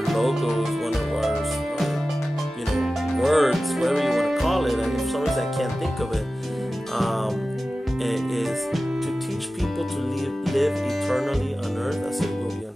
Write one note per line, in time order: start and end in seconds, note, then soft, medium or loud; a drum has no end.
0.00 0.35 D5 medium
0.00 0.65 E5 medium
0.06 0.21 D3 medium
0.06 0.73 D3 medium
0.06 0.21 F3 medium
0.06 0.22 D4 medium
0.06 0.20 E4 medium
0.06 0.67 F4 medium
0.06 0.20 A4 medium
0.06 1.22 F5 medium
0.06 snare loud
0.06 clap medium
0.06 closed hi-hat medium
0.06 tambourine medium
0.21 0.51 D4 soft
0.21 0.49 E4 soft
0.21 0.49 A4 soft
0.36 0.93 D5 medium
0.36 closed hi-hat soft
0.49 0.63 D4 soft
0.49 0.64 E4 soft
0.49 0.65 A4 soft
0.49 clap medium
0.64 0.93 F3 medium
0.64 0.93 D4 medium
0.64 0.93 E4 medium
0.64 0.96 E4 medium
0.64 0.93 A4 medium
0.64 1.80 C6 medium
0.64 closed hi-hat medium
0.93 1.60 D2 loud
0.93 1.08 D3 medium
0.93 1.08 F3 medium
0.93 1.08 D4 medium
0.93 2.38 D4 medium
0.93 1.08 E4 medium
0.93 1.06 A4 medium
0.93 1.50 D5 medium
0.93 kick medium
0.93 clap medium
0.93 closed hi-hat medium
0.93 tambourine loud
1.07 1.38 D4 soft
1.07 1.37 E4 soft
1.07 1.36 A4 medium
1.23 1.80 E5 medium
1.23 closed hi-hat medium
1.23 tambourine soft
1.36 1.50 D4 soft
1.36 1.51 E4 soft
1.36 1.51 A4 medium
1.36 clap medium
1.51 1.79 F3 medium
1.51 1.79 D4 medium
1.51 1.79 E4 medium
1.51 1.79 A4 medium
1.51 2.08 D5 medium
1.51 closed hi-hat medium
1.51 tambourine soft
1.79 1.94 D3 medium
1.79 2.46 D3 medium
1.79 1.94 F3 medium
1.79 1.94 D4 medium
1.79 1.93 E4 medium
1.79 1.92 A4 medium
1.79 2.67 F5 medium
1.79 snare loud
1.79 clap medium
1.79 closed hi-hat medium
1.79 tambourine medium
1.93 2.24 D4 soft
1.93 2.23 E4 medium
1.93 2.21 A4 medium
2.09 2.67 D5 medium
2.09 closed hi-hat medium
2.22 2.36 D4 soft
2.22 2.37 E4 soft
2.22 2.37 A4 medium
2.22 clap medium
2.36 2.64 F3 medium
2.36 2.66 D4 medium
2.36 2.66 E4 medium
2.36 2.66 A4 medium
2.36 2.67 C6 medium
2.36 closed hi-hat medium
2.65 3.33 F2 medium
2.65 2.80 F3 medium
2.65 2.81 A3 medium
2.65 2.81 C4 medium
2.65 2.95 C4 medium
2.65 2.81 F4 medium
2.65 2.79 G4 medium
2.65 3.22 A4 medium
2.65 kick loud
2.65 clap medium
2.65 closed hi-hat medium
2.65 tambourine medium
2.81 3.10 C4 soft
2.81 3.09 F4 soft
2.81 3.08 G4 soft
2.96 3.26 C4 medium
2.96 4.11 F5 medium
2.96 closed hi-hat medium
2.96 tambourine soft
3.09 3.24 C4 soft
3.09 3.24 F4 soft
3.09 3.24 G4 medium
3.09 clap medium
3.24 3.53 A3 medium
3.24 3.53 C4 medium
3.24 3.56 D4 medium
3.24 3.54 F4 medium
3.24 3.54 G4 medium
3.24 3.80 A4 medium
3.24 closed hi-hat medium
3.24 tambourine soft
3.53 4.19 F3 medium
3.53 3.68 F3 medium
3.53 3.68 A3 medium
3.53 3.68 C4 medium
3.53 3.78 C4 medium
3.53 3.68 F4 medium
3.53 3.66 G4 medium
3.53 4.39 G5 medium
3.53 snare loud
3.53 clap medium
3.53 closed hi-hat medium
3.53 tambourine medium
3.67 3.97 C4 soft
3.67 3.96 F4 soft
3.67 3.95 G4 medium
3.76 3.87 E4 medium
3.81 4.43 D4 loud
3.81 4.39 A4 medium
3.81 closed hi-hat soft
3.97 4.11 C4 soft
3.97 4.11 F4 soft
3.97 4.11 G4 soft
3.97 clap medium
4.10 4.39 A3 medium
4.10 4.40 C4 medium
4.10 4.40 F4 medium
4.10 4.40 G4 medium
4.10 4.40 A5 medium
4.10 closed hi-hat medium
4.39 5.06 C2 medium
4.39 4.54 C3 medium
4.39 4.54 E3 medium
4.39 4.54 G3 medium
4.39 4.55 C4 medium
4.39 5.85 C4 medium
4.39 4.54 D4 medium
4.39 4.54 G4 medium
4.39 4.97 C5 medium
4.39 kick loud
4.39 clap medium
4.39 closed hi-hat medium
4.39 tambourine medium
4.55 4.84 G3 soft
4.55 4.83 C4 soft
4.55 4.83 D4 soft
4.55 4.82 G4 soft
4.69 5.84 D5 medium
4.69 closed hi-hat medium
4.69 tambourine soft
4.83 4.97 G3 soft
4.83 4.97 C4 soft
4.83 4.98 D4 soft
4.83 4.97 G4 soft
4.83 clap medium
4.98 5.26 G3 medium
4.98 5.27 C4 medium
4.98 5.27 D4 medium
4.98 5.27 G4 medium
4.98 5.55 C5 medium
4.98 closed hi-hat medium
5.26 5.92 C3 medium
5.26 5.41 C3 medium
5.26 5.41 E3 medium
5.26 5.41 G3 medium
5.26 5.41 C4 medium
5.26 5.40 D4 medium
5.26 5.39 G4 medium
5.26 6.13 E5 medium
5.26 kick medium
5.26 snare medium
5.26 clap medium
5.26 tambourine medium
5.41 5.70 G3 soft
5.41 5.69 C4 medium
5.41 5.69 D4 soft
5.41 5.68 G4 medium
5.56 6.13 C5 medium
5.56 high tom medium
5.69 5.83 G3 soft
5.69 5.84 C4 soft
5.69 5.84 D4 soft
5.69 5.84 G4 medium
5.69 clap medium
5.69 mid tom medium
5.69 tambourine soft
5.84 6.13 G3 medium
5.84 6.13 C4 medium
5.84 6.13 D4 medium
5.84 6.13 G4 medium
5.84 6.13 C6 medium
5.84 mid tom medium
5.99 floor tom medium
6.12 6.64 C3 medium
6.12 6.79 C3 medium
6.12 7.00 G3 soft
6.12 6.43 E4 soft
6.12 6.71 G4 medium
6.12 kick medium
6.12 closed hi-hat medium
6.42 6.70 B3 medium
6.42 6.70 E4 medium
6.42 closed hi-hat medium
6.69 6.98 A3 medium
6.69 6.86 E4 medium
6.69 closed hi-hat medium
6.86 7.00 G4 soft
6.97 7.65 C3 medium
6.97 7.57 G3 medium
6.97 7.52 G3 medium
6.97 snare medium
6.97 closed hi-hat medium
7.02 7.30 G4 medium
7.30 8.46 G4 medium
7.30 closed hi-hat soft
7.55 7.85 B3 medium
7.55 closed hi-hat soft
7.86 8.52 C3 medium
7.86 8.39 C3 medium
7.86 8.46 C4 medium
7.86 kick medium
7.86 closed hi-hat medium
8.17 9.57 E4 medium
8.17 closed hi-hat medium
8.45 8.74 D4 medium
8.45 9.62 G4 medium
8.45 closed hi-hat soft
8.72 9.38 C3 medium
8.72 9.02 C3 medium
8.72 9.37 E4 medium
8.72 snare medium
8.72 closed hi-hat medium
9.02 9.31 B2 soft
9.02 closed hi-hat soft
9.31 9.60 A2 medium
9.31 closed hi-hat soft
9.59 10.25 G2 medium
9.59 10.12 G2 medium
9.59 10.45 G3 medium
9.59 9.89 D4 medium
9.59 10.18 G4 medium
9.59 10.46 B4 medium
9.59 kick medium
9.59 closed hi-hat medium
9.88 11.30 D4 medium
9.88 closed hi-hat medium
10.17 10.75 G4 soft
10.17 closed hi-hat medium
10.46 11.12 G2 medium
10.46 10.98 G3 medium
10.46 11.35 D4 medium
10.46 11.29 B4 medium
10.46 snare medium
10.46 closed hi-hat medium
10.75 10.89 E4 soft
10.75 closed hi-hat medium
10.89 11.33 G4 soft
11.05 closed hi-hat medium
11.32 11.84 G2 medium
11.32 11.99 G2 medium
11.32 11.42 B3 medium
11.32 kick medium
11.32 closed hi-hat medium
11.41 11.49 C4 medium
11.47 12.63 B3 medium
11.62 12.63 D4 medium
11.62 closed hi-hat medium
11.90 12.47 G4 soft
11.90 closed hi-hat medium
12.19 12.63 G2 medium
12.19 12.63 G3 medium
12.19 12.63 B4 medium
12.19 snare medium
12.19 closed hi-hat medium
12.48 12.63 G4 soft
12.48 closed hi-hat soft